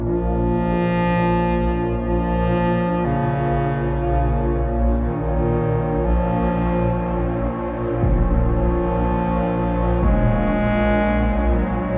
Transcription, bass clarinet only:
\new Staff \with { instrumentName = "Bass clarinet" } { \clef bass \time 4/4 \key bes \minor \tempo 4 = 60 f2 f4 des4 | des8. r16 ees4 f4. r8 | f2 aes4. ges8 | }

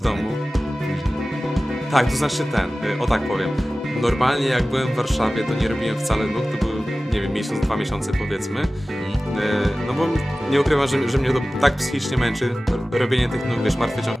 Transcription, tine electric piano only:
\new Staff \with { instrumentName = "Tine electric piano" } { \time 4/4 \key d \mixolydian \tempo 4 = 119 <d a>16 r16 <fis' b'>16 r16 <fis' b'>16 <d a>16 <fis' b'>16 r8 <c' e' fis' b'>16 <d a>16 <c' e' fis' b'>16 r16 <c' e' fis' b'>16 <d a>16 <c' e' fis' b'>16 | <d a>16 r16 <fis' b'>16 r16 <fis' b'>16 <d a>16 <fis' b'>16 r8 <c' e' fis' b'>16 <d a>16 <c' e' fis' b'>16 r16 <c' e' fis' b'>16 <d a>16 <c' e' fis' b'>16 | <d ais>16 r16 <fis' ais'>16 r16 <fis' ais'>16 <d ais>16 <fis' ais'>16 r8 <c' fis' ais'>16 <d ais>16 <c' fis' ais'>16 <d ais>16 <c' fis' ais'>16 <fis' ais'>16 r16 | <d ais>16 r16 <fis' ais'>16 r16 <fis' ais'>16 <d ais>16 <fis' ais'>16 r8 <c' fis' ais'>16 <d ais>16 <c' fis' ais'>16 r16 <c' fis' ais'>16 <g, d>16 <b fis' a'>16 |
<g, d>16 r16 <fis' a'>16 r16 <fis' a'>16 <g, d>16 <fis' a'>16 r8 <b fis' a'>16 <g, d>16 <b fis' a'>16 r16 <b fis' a'>16 <g, d>16 <b fis' a'>16 | <g, d>16 r16 <fis' a'>16 r16 <fis' a'>16 <g, d>16 <fis' a'>16 r8 <b fis' a'>16 <g, d>16 <b fis' a'>16 r16 <b fis' a'>16 <g, d>16 <b fis' a'>16 | <a, e>16 r16 <g' b'>16 r16 <g' b'>16 <a, e>16 <g' b'>16 r8 <c' g' b'>16 <a, e>16 <c' g' b'>16 r16 <c' g' b'>16 <a, e>16 <c' g' b'>16 | }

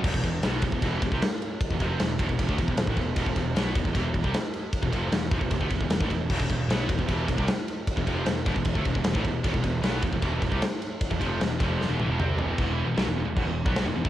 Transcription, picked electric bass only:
\new Staff \with { instrumentName = "Picked electric bass" } { \clef bass \time 4/4 \key c \lydian \tempo 4 = 153 e,,16 e,,16 e,,8 b,,8 e,,16 e,,16 e,,8 e,,16 c,16 r4 | r16 e,,16 f,,8 e,,8 e,,16 e,,16 e,,16 d,16 e,,16 e,,16 e,,16 a,,16 e,,8 | e,,16 e,,16 e,,8 b,,8 e,,16 e,,16 e,,8 e,,16 c,16 r4 | r16 e,,16 f,,8 e,,8 e,,16 e,,16 e,,16 d,16 e,,16 e,,16 e,,16 a,,16 e,,8 |
e,,16 e,,16 e,,8 b,,8 e,,16 e,,16 e,,8 e,,16 c,16 r4 | r16 e,,16 f,,8 e,,8 e,,16 e,,16 e,,16 d,16 e,,16 e,,16 e,,16 a,,16 e,,8 | e,,16 e,,16 e,,8 b,,8 e,,16 e,,16 e,,8 e,,16 c,16 r4 | r16 e,,16 f,,8 e,,8 f,,8. e,,16 a,,16 e,,16 c,8 e,,8 |
e,,8. e,,16 b,,16 e,,16 e,,16 e,,16 e,,16 e,,8 b,,8 e,,16 e,,16 d,16 | }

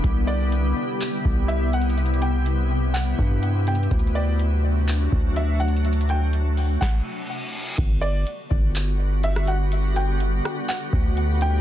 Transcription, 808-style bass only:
\new Staff \with { instrumentName = "808-style bass" } { \clef bass \time 4/4 \key g \major \tempo 4 = 124 c,4. r4 c,4.~ | c,2~ c,8 g,4. | d,2~ d,8 d,4.~ | d,2 r2 |
g,,4 r8 g,,2~ g,,8~ | g,,4. r4 d,4. | }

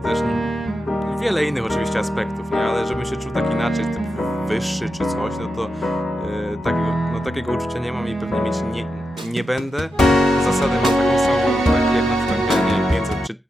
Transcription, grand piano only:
<<
  \new Staff \with { instrumentName = "Grand piano" } { \time 4/4 \key fis \mixolydian \tempo 4 = 72 <g ais dis' ais'>4 <g ais dis' g'>4 <g ais dis' ais'>4 <g ais dis' g'>4 | <fis cis' dis' cis''>4 <fis cis' dis' b'>4 <fis cis' dis' b'>4 <fis cis' dis' b'>4 | <gis b e' b'>4 <gis b e' b'>4 <gis b e' cis''>4 r4 | <ais cis' fis'>4 <ais cis' fis'>4 <ais cis' dis'>4 <ais cis' e'>4 | }
  \new Staff \with { instrumentName = "Grand piano" } { \clef bass \time 4/4 \key fis \mixolydian ais,4. r2 r8 | dis4. r2 r8 | b,4. r2 r8 | cis4. r2 r8 | }
>>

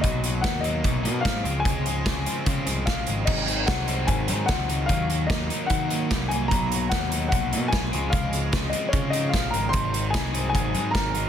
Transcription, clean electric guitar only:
\new Staff \with { instrumentName = "Clean electric guitar" } { \clef bass \time 4/4 \key aes \mixolydian \tempo 4 = 149 <b, fis ais dis'>8 <fis ais dis'>8 <b, fis ais dis'>8 <b, fis ais dis'>8 <b, fis ais dis'>8 <b, fis ais dis'>8 <b, fis ais dis'>8 <des f aes c'>8 | <des f aes c'>8 <f aes c'>8 <des f aes c'>8 <des f aes c'>8 <des f aes c'>8 <des f aes c'>8 <des f aes c'>8 <f aes c'>8 | <aes, ees ges c' ees'>8 <ges c' ees'>8 <ees ges c' ees'>8 <aes, ees ges c' ees'>8 <ees ges c' ees'>8 <aes, ees ges c' ees'>8 <ees ges c' ees'>8 <ges c' ees'>8 | <ees ges bes ees'>8 <ges bes ees'>8 <ees ges bes ees'>8 <ees ges bes ees'>8 <ees ges bes ees'>8 <ees ges bes ees'>8 <ees ges bes ees'>8 <ges bes ees'>8 |
<b, fis ais dis'>8 <fis ais dis'>8 <b, fis ais dis'>8 <b, fis ais dis'>8 <b, ais dis'>8 <b, fis ais dis'>8 <b, ais dis'>8 <des f aes c'>8 | <des f aes c'>8 <f aes c'>8 <des f aes c'>8 <des f aes c'>8 <des f aes c'>8 <des f aes c'>8 <des f aes c'>8 <f aes c'>8 | <aes, ees ges c' ees'>8 <ges c' ees'>8 <ees ges c' ees'>8 <aes, ees ges c' ees'>8 <ees ges c' ees'>8 <aes, ees ges c' ees'>8 <ees ges c' ees'>8 <ges c' ees'>8 | }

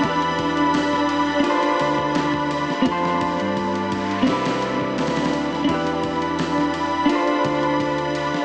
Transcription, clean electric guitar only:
\new Staff \with { instrumentName = "Clean electric guitar" } { \time 4/4 \key e \phrygian \tempo 4 = 85 <d' e' g' b'>2 <d' f' a' c''>2 | <c' f' a' c''>2 <c' e' g' b'>2 | <d' e' g' b'>2 <d' f' a' c''>2 | }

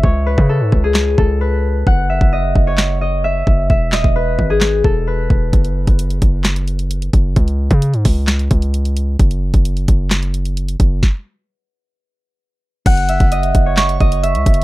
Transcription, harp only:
\new Staff \with { instrumentName = "Harp" } { \time 4/4 \key fis \dorian \tempo 4 = 131 cis''8 b'8 a'8. gis'8. a'8 b'4 | fis''8 e''8 dis''8. cis''8. dis''8 e''8 r8 | e''8 dis''8 b'8. gis'8. a'8 b'4 | r1 |
r1 | r1 | r1 | fis''8 e''8 dis''8. cis''8. dis''8 e''8 r8 | }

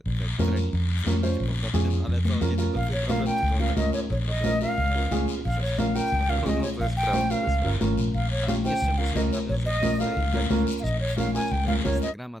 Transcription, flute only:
\new Staff \with { instrumentName = "Flute" } { \time 4/4 \key bes \dorian \tempo 4 = 178 r1 | r1 | f''8 des''8 f''8 g''4 f''8 ees''8 des''8 | des''8 ees''4 f''2 r8 |
f''8 des''8 f''8 g''4 f''8 ees''8 des''8 | f''8 g''4 f''4~ f''16 r4 r16 | f''8 des''8 f''8 g''4 f''8 ees''8 des''8 | des''8 ees''4 f''2 r16. f''32 |
ees''8 des''8 f''8 aes''8 g''8 f''8 des''8 ees''8 | }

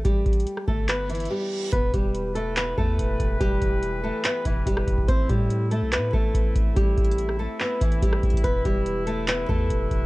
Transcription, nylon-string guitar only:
\new Staff \with { instrumentName = "Nylon-string guitar" } { \time 4/4 \key e \minor \tempo 4 = 143 <g g'>4. <a a'>8 <b b'>8 <e e'>8 <g g'>4 | <b b'>8 <g g'>4 <a a'>8 <b b'>8 <a a'>4. | <g g'>4. <a a'>8 <b b'>8 <e e'>8 <g g'>4 | <c' c''>8 <g g'>4 <a a'>8 <b b'>8 <a a'>4. |
<g g'>4. <a a'>8 <b b'>8 <e e'>8 <g g'>4 | <b b'>8 <g g'>4 <a a'>8 <b b'>8 <a a'>4. | }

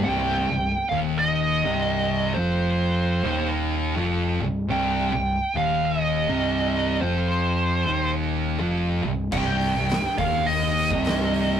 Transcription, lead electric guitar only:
\new Staff \with { instrumentName = "Lead electric guitar" } { \time 4/4 \key c \minor \tempo 4 = 103 g''4. f''8 ees''2 | c''2 r2 | g''4. f''8 ees''2 | c''2 r2 |
g''4. f''8 ees''2 | }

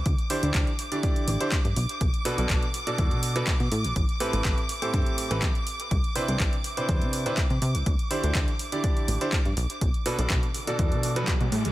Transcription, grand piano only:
\new Staff \with { instrumentName = "Grand piano" } { \time 4/4 \key b \phrygian \tempo 4 = 123 r8 <d d' e' g' c''>16 <d d' e' g' c''>8 r8 <d d' e' g' d''>16 <d d' e' g' d''>8. <d d' e' g' c''>16 r4 | r8 <b, d' fis' a' b'>16 <b, d' fis' a' b'>8 r8 <b, d' fis' a' d''>16 <b, d' fis' a' d''>8. <b, d' fis' a' b'>16 r4 | r8 <a, c' g' a' b'>16 <a, c' g' a' b'>8 r8 <a, c' g' a' c''>16 <c' g' c''>8. <a, c' g' a' b'>16 r4 | r8 <c d' e' b' c''>16 <c d' e' b' c''>8 r8 <c d' e' b' c''>16 <c d' e' b' c''>8. <c d' e' b' c''>16 r4 |
r8 <d d' e' g' c''>16 <d d' e' g' c''>8 r8 <d d' e' g' d''>16 <d d' e' g' d''>8. <d d' e' g' c''>16 r4 | r8 <b, d' fis' a' b'>16 <b, d' fis' a' b'>8 r8 <b, d' fis' a' d''>16 <b, d' fis' a' d''>8. <b, d' fis' a' b'>16 r4 | }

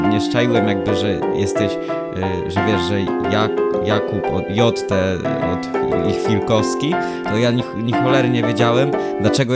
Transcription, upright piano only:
\new Staff \with { instrumentName = "Upright piano" } { \time 4/4 \key c \major \tempo 4 = 179 <f f' f''>4 <b b' d''>8 <f f' f''>4 <b b' d''>4 <g g' bes'>8~ | <g g' bes'>8 <e e' e''>4 <e e' e''>4 <g g' bes'>4 <f f' f''>8 | <f f' f''>4 <aes aes' c''>8 <f f' f''>4 <aes aes' c''>4 <b b' d''>8~ | <b b' d''>8 <g g' g''>4 <g g' g''>4 <b b' d''>4 <e e' e''>8 |
<e e' e''>4 <g g' a'>8 <e e' e''>4 <g g' a'>4 <c' c''>8~ | <c' c''>8 <f f' f''>4 <f f' f''>4 <c' c''>4 <f f' f''>8 | <f f' f''>4 <a a' d''>8 <f f' f''>4 <a a' d''>4 <b b' d''>8 | }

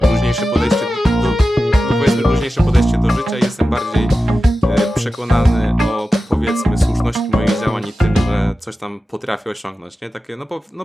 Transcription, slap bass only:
\new Staff \with { instrumentName = "Slap bass" } { \clef bass \time 4/4 \key bes \mixolydian \tempo 4 = 89 bes,,8 r16 d,16 r8 bes,,8 r16 bes,16 r16 bes,16 bes,16 bes,,16 r16 aes,,16 | bes,,8. r8 d,16 r16 bes,,16 bes,,8 r16 bes,,16 r16 bes,16 r16 aes,,16 | bes,,8. r8 d,16 r16 bes,,16 bes,,8 r16 bes,,16 r16 bes,16 r16 aes,,16 | bes,,8 r2. r8 | }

